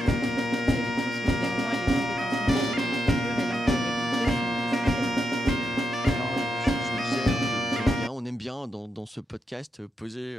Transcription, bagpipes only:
0, 0, Header, 1, 2, 480
1, 0, Start_track
1, 0, Key_signature, -2, "major"
1, 0, Tempo, 600000
1, 56, Time_signature, 4, 2, 24, 8
1, 6462, End_track
2, 0, Start_track
2, 0, Title_t, "Bagpipes"
2, 0, Program_c, 0, 109
2, 0, Note_on_c, 0, 46, 89
2, 0, Note_on_c, 0, 58, 89
2, 8, Note_on_c, 0, 72, 57
2, 70, Note_off_c, 0, 72, 0
2, 70, Note_on_c, 0, 70, 86
2, 1744, Note_off_c, 0, 70, 0
2, 1744, Note_on_c, 0, 75, 93
2, 1991, Note_off_c, 0, 75, 0
2, 1991, Note_on_c, 0, 74, 102
2, 2188, Note_off_c, 0, 74, 0
2, 2188, Note_on_c, 0, 77, 93
2, 2220, Note_off_c, 0, 77, 0
2, 2220, Note_on_c, 0, 72, 93
2, 2473, Note_off_c, 0, 72, 0
2, 2473, Note_on_c, 0, 70, 83
2, 2820, Note_off_c, 0, 70, 0
2, 2820, Note_on_c, 0, 75, 98
2, 2937, Note_off_c, 0, 75, 0
2, 2937, Note_on_c, 0, 74, 91
2, 3398, Note_off_c, 0, 74, 0
2, 3398, Note_on_c, 0, 77, 94
2, 3429, Note_off_c, 0, 77, 0
2, 3429, Note_on_c, 0, 72, 94
2, 3789, Note_off_c, 0, 72, 0
2, 3789, Note_on_c, 0, 70, 80
2, 3875, Note_off_c, 0, 70, 0
2, 3876, Note_on_c, 0, 72, 100
2, 3903, Note_off_c, 0, 72, 0
2, 3903, Note_on_c, 0, 70, 100
2, 4391, Note_off_c, 0, 70, 0
2, 4391, Note_on_c, 0, 72, 92
2, 4745, Note_off_c, 0, 72, 0
2, 4745, Note_on_c, 0, 74, 91
2, 4838, Note_off_c, 0, 74, 0
2, 4838, Note_on_c, 0, 77, 90
2, 4869, Note_off_c, 0, 77, 0
2, 4869, Note_on_c, 0, 72, 90
2, 5315, Note_off_c, 0, 72, 0
2, 5315, Note_on_c, 0, 74, 98
2, 5348, Note_off_c, 0, 74, 0
2, 5348, Note_on_c, 0, 72, 98
2, 5584, Note_off_c, 0, 72, 0
2, 5584, Note_on_c, 0, 75, 94
2, 5822, Note_off_c, 0, 75, 0
2, 5822, Note_on_c, 0, 74, 105
2, 6211, Note_off_c, 0, 74, 0
2, 6211, Note_on_c, 0, 77, 68
2, 6238, Note_off_c, 0, 77, 0
2, 6238, Note_on_c, 0, 72, 68
2, 6298, Note_off_c, 0, 72, 0
2, 6298, Note_on_c, 0, 70, 99
2, 6462, Note_off_c, 0, 46, 0
2, 6462, Note_off_c, 0, 58, 0
2, 6462, Note_off_c, 0, 70, 0
2, 6462, End_track
0, 0, End_of_file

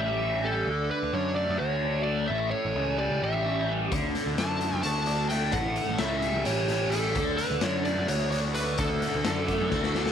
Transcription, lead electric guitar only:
0, 0, Header, 1, 2, 480
1, 0, Start_track
1, 0, Tempo, 464037
1, 696, Time_signature, 7, 3, 24, 8
1, 10462, End_track
2, 0, Start_track
2, 0, Title_t, "Lead electric guitar"
2, 0, Program_c, 0, 29
2, 0, Note_on_c, 0, 76, 102
2, 461, Note_on_c, 0, 69, 94
2, 473, Note_off_c, 0, 76, 0
2, 933, Note_off_c, 0, 69, 0
2, 937, Note_on_c, 0, 71, 87
2, 1174, Note_on_c, 0, 73, 95
2, 1183, Note_off_c, 0, 71, 0
2, 1398, Note_off_c, 0, 73, 0
2, 1405, Note_on_c, 0, 74, 96
2, 1639, Note_off_c, 0, 74, 0
2, 1643, Note_on_c, 0, 73, 100
2, 2098, Note_off_c, 0, 73, 0
2, 2102, Note_on_c, 0, 74, 87
2, 2349, Note_off_c, 0, 74, 0
2, 2353, Note_on_c, 0, 76, 98
2, 2590, Note_off_c, 0, 76, 0
2, 2594, Note_on_c, 0, 73, 90
2, 3087, Note_off_c, 0, 73, 0
2, 3091, Note_on_c, 0, 74, 82
2, 3340, Note_off_c, 0, 74, 0
2, 3345, Note_on_c, 0, 76, 85
2, 3842, Note_off_c, 0, 76, 0
2, 4542, Note_on_c, 0, 81, 110
2, 4986, Note_off_c, 0, 81, 0
2, 4999, Note_on_c, 0, 81, 100
2, 5452, Note_off_c, 0, 81, 0
2, 5475, Note_on_c, 0, 79, 89
2, 5715, Note_off_c, 0, 79, 0
2, 5719, Note_on_c, 0, 78, 109
2, 6173, Note_off_c, 0, 78, 0
2, 6195, Note_on_c, 0, 76, 94
2, 6676, Note_off_c, 0, 76, 0
2, 6680, Note_on_c, 0, 73, 93
2, 7138, Note_on_c, 0, 69, 85
2, 7182, Note_off_c, 0, 73, 0
2, 7619, Note_off_c, 0, 69, 0
2, 7623, Note_on_c, 0, 71, 86
2, 7882, Note_on_c, 0, 73, 95
2, 7887, Note_off_c, 0, 71, 0
2, 8114, Note_off_c, 0, 73, 0
2, 8118, Note_on_c, 0, 74, 87
2, 8359, Note_off_c, 0, 74, 0
2, 8363, Note_on_c, 0, 73, 90
2, 8588, Note_off_c, 0, 73, 0
2, 8600, Note_on_c, 0, 73, 87
2, 8667, Note_off_c, 0, 73, 0
2, 8839, Note_on_c, 0, 71, 80
2, 9092, Note_off_c, 0, 71, 0
2, 9096, Note_on_c, 0, 69, 81
2, 10462, Note_off_c, 0, 69, 0
2, 10462, End_track
0, 0, End_of_file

